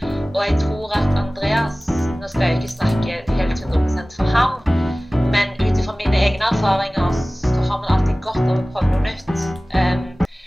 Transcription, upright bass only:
0.02 0.21 G1 loud
0.48 0.68 D2 loud
0.95 1.15 G1 loud
1.88 2.08 E2 loud
2.34 2.54 B1 loud
2.81 3.01 A1 loud
3.28 3.47 E1 loud
3.57 3.62 B1 medium
3.62 3.67 C2 medium
3.67 3.73 C#2 medium
3.74 3.93 D2 loud
4.19 4.39 A1 loud
4.66 4.86 E2 loud
5.12 5.32 B1 loud
5.59 5.78 F#1 loud
6.06 6.25 C2 loud
6.51 6.70 A1 loud
6.98 7.17 E1 loud
7.44 7.63 B1 loud
7.89 8.09 F#1 loud
8.35 8.55 B1 loud
8.81 9.01 F#1 loud
9.27 9.47 E2 medium
9.74 9.94 B1 loud
10.21 10.25 A1 medium

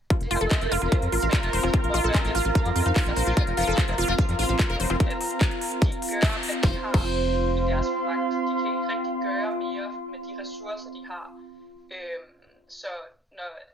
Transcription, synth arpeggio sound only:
0.10 0.18 F4 medium
0.31 0.38 F4 loud
0.41 0.46 A4 loud
0.51 0.54 F4 medium
0.72 0.76 F4 loud
0.82 0.89 F4 medium
0.92 0.97 F5 medium
1.12 1.17 F4 medium
1.23 1.30 F5 medium
1.33 1.36 F4 medium
1.53 1.58 C5 medium
1.63 1.71 F4 medium
1.74 1.81 F4 medium
1.94 2.01 F4 loud
2.04 2.09 A4 loud
2.14 2.17 F4 medium
2.35 2.40 F4 loud
2.45 2.52 F4 medium
2.55 2.60 F5 medium
2.76 2.80 F4 medium
2.86 2.93 F5 medium
2.96 2.99 F4 medium
3.16 3.21 C5 medium
3.27 3.34 F4 medium
3.57 3.64 F4 loud
3.67 3.72 A4 loud
3.78 3.81 F4 medium
3.98 4.03 F4 loud
4.08 4.15 F4 medium
4.19 4.23 F5 medium
4.39 4.44 F4 medium
4.49 4.56 F5 medium
4.59 4.62 F4 medium
4.80 4.85 C5 medium
4.90 4.97 F4 medium
6.63 6.75 F4 medium
6.94 7.05 F4 loud

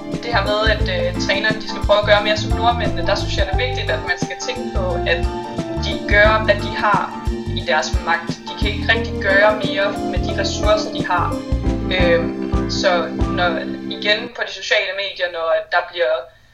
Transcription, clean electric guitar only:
0.13 muted clean electric guitar stroke soft
0.33 0.46 E3 medium
0.33 0.46 G#3 medium
0.33 0.46 D4 medium
0.33 0.46 G4 medium
0.67 muted clean electric guitar stroke soft
1.15 1.33 G3 medium
1.15 1.33 C4 medium
1.15 1.33 E4 medium
1.15 1.33 A4 medium
1.49 muted clean electric guitar stroke soft
1.69 1.82 G3 medium
1.69 1.82 C4 medium
1.69 1.82 E4 medium
1.69 1.82 A4 medium
1.84 muted clean electric guitar stroke soft
2.04 muted clean electric guitar stroke soft
2.18 muted clean electric guitar stroke soft
2.37 muted clean electric guitar stroke soft
2.51 2.69 G3 medium
2.51 2.69 C4 medium
2.51 2.69 E4 medium
2.51 2.70 A4 medium
2.71 muted clean electric guitar stroke soft
2.86 muted clean electric guitar stroke soft
3.05 3.19 G3 medium
3.05 3.19 C4 medium
3.05 3.18 E4 medium
3.05 3.18 A4 medium
3.21 muted clean electric guitar stroke soft
3.40 muted clean electric guitar stroke soft
3.87 4.05 F3 medium
3.87 4.05 A#3 medium
3.87 4.06 D4 medium
3.87 4.06 A4 medium
4.22 muted clean electric guitar stroke soft
4.42 4.55 F3 medium
4.42 4.55 A#3 medium
4.42 4.54 D4 medium
4.42 4.54 A4 medium
4.76 muted clean electric guitar stroke soft
4.90 muted clean electric guitar stroke soft
5.10 muted clean electric guitar stroke soft
5.24 5.38 F3 medium
5.24 5.38 A#3 medium
5.24 5.38 D4 medium
5.24 5.38 A4 medium
5.44 5.54 F3 soft
5.44 5.54 A#3 soft
5.44 5.54 D4 medium
5.44 5.54 A4 medium
5.77 5.91 F3 medium
5.77 5.90 A#3 medium
5.77 5.90 D4 medium
5.77 5.90 A4 medium
5.92 muted clean electric guitar stroke soft
6.12 muted clean electric guitar stroke soft
6.59 6.77 F3 medium
6.59 6.77 A#3 medium
6.59 6.77 D4 medium
6.59 6.77 A4 medium
6.93 muted clean electric guitar stroke soft
7.12 7.26 F3 medium
7.12 7.26 A#3 medium
7.12 7.25 D4 medium
7.12 7.25 A4 medium
7.27 muted clean electric guitar stroke soft
7.46 muted clean electric guitar stroke soft
7.61 muted clean electric guitar stroke soft
7.81 muted clean electric guitar stroke soft
7.95 8.12 F3 medium
7.95 8.12 A#3 medium
7.95 8.12 D4 medium
7.95 8.13 A4 medium
8.14 muted clean electric guitar stroke soft
8.28 muted clean electric guitar stroke soft
8.47 8.61 F3 medium
8.47 8.61 A#3 medium
8.47 8.61 D4 medium
8.47 8.60 A4 medium
8.61 muted clean electric guitar stroke soft
8.82 muted clean electric guitar stroke soft
9.29 9.47 E3 medium
9.29 9.47 G#3 medium
9.29 9.48 D4 medium
9.29 9.48 G4 medium
9.64 muted clean electric guitar stroke soft
9.83 9.95 E3 medium
9.83 9.96 G#3 medium
9.83 9.96 D4 medium
9.83 9.96 G4 medium
9.96 muted clean electric guitar stroke soft
10.16 muted clean electric guitar stroke soft
10.30 muted clean electric guitar stroke soft
10.49 muted clean electric guitar stroke medium
10.64 10.82 E3 medium
10.64 10.82 G#3 medium
10.64 10.83 D4 medium
10.64 10.82 G4 loud
10.84 muted clean electric guitar stroke soft
10.97 muted clean electric guitar stroke soft
11.17 11.31 E3 medium
11.17 11.31 G#3 medium
11.17 11.31 D4 medium
11.17 11.31 G4 medium
11.52 muted clean electric guitar stroke soft
11.65 11.90 E3 medium
11.65 11.90 A3 medium
11.65 11.90 C4 medium
11.65 11.91 G4 medium
11.99 12.24 E3 medium
11.99 12.24 A3 loud
11.99 12.24 C4 loud
11.99 12.24 G4 loud
12.52 12.76 E3 loud
12.52 12.75 A3 medium
12.52 12.75 C4 loud
12.52 12.75 G4 medium
13.20 13.43 E3 loud
13.20 13.43 A3 loud
13.20 13.43 C4 loud
13.20 13.44 G4 medium

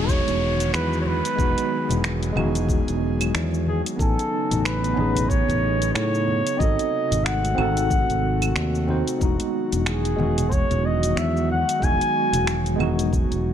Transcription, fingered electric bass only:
0.00 0.21 E1 medium
0.27 0.70 E1 medium
0.73 1.19 E2 medium
1.38 1.54 E1 loud
1.90 2.32 E1 medium
2.36 2.82 E1 loud
2.88 3.30 E1 medium
3.34 3.80 E2 medium
3.99 4.15 A1 loud
4.51 4.93 A1 medium
4.97 5.43 A1 medium
5.49 5.91 A1 medium
5.95 6.41 A2 medium
6.60 6.75 G#1 loud
7.11 7.54 G#1 medium
7.58 8.04 G#1 medium
8.09 8.52 G#1 medium
8.56 9.02 D#2 medium
9.21 9.37 E1 loud
9.72 10.15 E1 medium
10.18 10.65 E1 medium
10.69 11.12 E1 medium
11.16 11.62 E2 medium
11.82 11.97 E1 loud
12.33 12.75 E1 medium
12.79 13.25 E1 loud
13.31 13.54 E1 medium

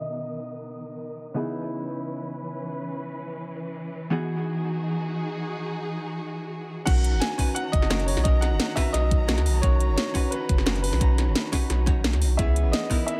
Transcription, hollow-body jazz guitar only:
0.00 1.33 B2 medium
0.00 1.34 D#3 medium
0.00 1.33 C#4 medium
0.00 1.34 F#4 medium
0.00 1.34 A#4 medium
1.34 4.09 C#3 medium
1.34 4.09 B3 medium
1.34 4.09 D#4 medium
1.34 4.10 E4 medium
1.34 4.10 G#4 medium
4.10 6.85 E3 medium
4.10 6.85 B3 medium
4.10 6.85 D#4 medium
4.10 6.85 F#4 medium
4.10 6.86 G#4 medium
6.86 7.36 C#4 medium
6.86 7.37 D#4 medium
6.86 7.37 F#4 medium
6.86 7.37 A#4 medium
7.38 7.88 C#4 medium
7.38 7.88 D#4 medium
7.38 7.89 F#4 medium
7.38 7.89 B4 medium
7.90 8.23 C#4 medium
7.90 8.23 D#4 medium
7.90 8.23 F#4 medium
7.90 8.23 A#4 medium
8.24 8.74 C#4 medium
8.24 8.75 D#4 medium
8.24 8.75 F#4 medium
8.24 8.75 A#4 medium
8.76 9.26 C#4 medium
8.76 9.26 D#4 medium
8.76 9.27 F#4 medium
8.76 9.27 B4 loud
9.28 9.61 C#4 medium
9.28 9.61 D#4 medium
9.28 9.61 F#4 medium
9.28 9.61 A#4 medium
9.62 10.12 C#4 medium
9.62 10.13 D#4 medium
9.62 10.13 F#4 medium
9.62 10.13 A#4 medium
10.14 10.64 C#4 medium
10.14 10.64 D#4 medium
10.14 10.65 F#4 medium
10.14 10.65 B4 medium
10.66 10.99 C#4 medium
10.66 10.99 D#4 medium
10.66 10.99 F#4 medium
10.66 10.99 A#4 medium
11.00 11.50 C#4 medium
11.00 11.51 D#4 medium
11.00 11.51 F#4 medium
11.00 11.51 A#5 medium
11.52 11.85 C#4 medium
11.52 11.86 D#4 medium
11.52 11.86 F#4 medium
11.52 11.86 B4 medium
11.86 12.36 C#4 loud
11.86 12.37 D#4 medium
11.86 12.37 F#4 medium
11.86 12.37 C#5 loud
12.38 12.88 B3 medium
12.38 12.89 C#4 medium
12.38 12.89 E4 medium
12.38 12.89 G#4 medium
12.90 13.20 B3 medium
12.90 13.20 D#4 medium
12.90 13.20 E4 medium
12.90 13.20 A#4 medium

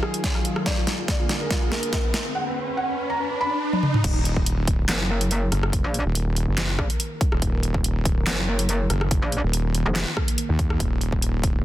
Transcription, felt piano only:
0.03 0.58 G#4 medium
0.66 0.75 D5 loud
0.77 0.85 F4 medium
0.87 0.96 F4 medium
0.98 1.06 F4 medium
1.08 1.17 D5 medium
1.20 1.27 F4 medium
1.29 1.38 F4 medium
1.41 1.48 A#4 medium
1.51 1.59 F4 medium
1.62 1.69 F4 medium
1.72 2.27 A#4 medium
2.35 2.44 F#5 medium
2.46 2.54 B4 medium
2.56 2.65 B4 medium
2.67 2.75 B4 medium
2.77 2.86 F#5 medium
2.88 2.96 B4 medium
2.98 3.07 B4 medium
3.10 3.17 A#5 medium
3.20 3.28 B4 medium
3.31 3.38 B4 medium
3.41 3.96 B5 loud

